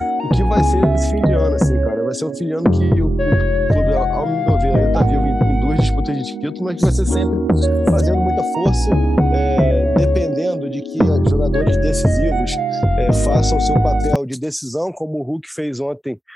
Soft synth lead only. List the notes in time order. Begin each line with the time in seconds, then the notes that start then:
Already playing: F#5
0.20 A#5
0.31 G#5
0.84 E5
1.20 D#5 E5
1.36 C#5
3.18 C#5
3.71 D#5
3.97 F#5
4.23 F5
4.75 D#5
4.95 G#5
5.01 F#5
7.62 C#5
8.02 D#5
8.14 F#5
8.55 A#5
8.66 G#5
9.19 F#5
9.59 E5
9.71 C#5
11.53 C#5
11.61 D#5
11.69 C#5
12.06 D#5
12.32 F#5
12.51 F#5
12.58 F5
13.10 D#5
13.36 F#5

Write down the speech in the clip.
o que vai ser esse fim de ano, assim, cara. Vai ser um fim de ano que o, o clube, ao meu ver, ainda está vivo em, em, duas disputas de título, mas que vai ser sempre fazendo muita força, é, dependendo de que jogadores decisivos é, façam seu papel de decisão, como o Hulk fez ontem